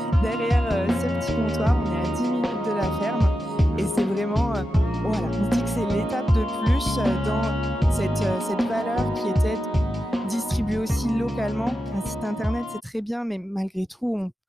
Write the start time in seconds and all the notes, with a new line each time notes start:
Already playing: B2 D#3 A#3 B3 C#4 D#4 F4 D#5 F5 A#5 B5
0.13 F4, kick, closed hi-hat, cabasa
0.32 closed hi-hat, cabasa
0.51 kick, closed hi-hat
0.70 F2, closed hi-hat, cabasa
0.89 C#4, snare, closed hi-hat, cabasa
1.09 closed hi-hat, cabasa
1.28 D#2 G#4 C#6, closed hi-hat
1.47 closed hi-hat, cabasa
1.65 D#3 F#3 G#3 C#4 D#4 F4, kick, closed hi-hat, cabasa
1.86 closed hi-hat, cabasa
2.05 closed hi-hat
2.24 closed hi-hat, cabasa
2.43 D#4, snare, closed hi-hat, cabasa
2.63 closed hi-hat, cabasa
2.80 D#2 D#3 F#3 G#3 C#4 D#4, closed hi-hat
3.01 closed hi-hat, cabasa
3.20 kick, closed hi-hat, cabasa
3.40 closed hi-hat, cabasa
3.59 D#2, kick, closed hi-hat
3.79 closed hi-hat, cabasa
3.97 snare, closed hi-hat, cabasa
4.17 closed hi-hat, cabasa
4.36 C#2, kick, closed hi-hat
4.55 closed hi-hat, cabasa
4.73 A#1 G#3 A#3 C#4 F4 A#4 G#5 A#5, kick, closed hi-hat, cabasa
4.93 closed hi-hat, cabasa
5.13 closed hi-hat
5.26 C#4
5.32 closed hi-hat, cabasa
5.51 snare, closed hi-hat, cabasa
5.71 closed hi-hat, cabasa
5.77 D#4
5.88 A#1 G#3 A#3 C#4 F4 A#4, closed hi-hat
6.09 closed hi-hat, cabasa
6.28 F4, kick, closed hi-hat, cabasa
6.48 closed hi-hat, cabasa
6.66 kick, closed hi-hat
6.86 C#2, closed hi-hat, cabasa
7.05 C#4, snare, closed hi-hat, cabasa
7.24 closed hi-hat, cabasa
7.43 closed hi-hat
7.63 closed hi-hat, cabasa
7.80 G#1 F#3 A#3 B3 D#4 G#4 F#5 B5, kick, closed hi-hat, cabasa
8.01 closed hi-hat, cabasa
8.21 closed hi-hat
8.40 closed hi-hat, cabasa
8.59 D#4, snare, closed hi-hat, cabasa
8.78 closed hi-hat, cabasa
8.95 G#1 F#3 A#3 B3 D#4 F#4, closed hi-hat
9.16 closed hi-hat, cabasa
9.35 kick, closed hi-hat, cabasa
9.55 closed hi-hat, cabasa
9.74 G#1, kick, closed hi-hat
9.94 closed hi-hat, cabasa
10.12 F4, snare, closed hi-hat, cabasa
10.24 D#4
10.32 C#4, closed hi-hat, cabasa
10.43 D#4
10.51 F#1, kick, closed hi-hat
10.70 closed hi-hat, cabasa
10.88 C#2 B2 D#3 A#3 C#4 F4 D#5 F5 B5, kick, closed hi-hat, cabasa
10.97 B3
11.04 A#3
11.08 closed hi-hat, cabasa
11.28 closed hi-hat
11.41 C#4
11.46 closed hi-hat, cabasa
11.67 snare, closed hi-hat, cabasa
11.86 closed hi-hat, cabasa
11.92 D#4
12.03 C#2 D#3 A#3 B3 C#4 F4, closed hi-hat
12.25 closed hi-hat, cabasa
12.43 F4, kick, closed hi-hat, cabasa
12.63 closed hi-hat, cabasa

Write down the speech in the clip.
derrière euh, ce petit comptoir. On est à 10 minutes de la ferme et c'est vraiment, voilà, on se dit que c'est l'étape de plus dans cette cette valeur qui était de distribuer aussi localement. Un site internet, c'est très bien, mais malgré tout, on,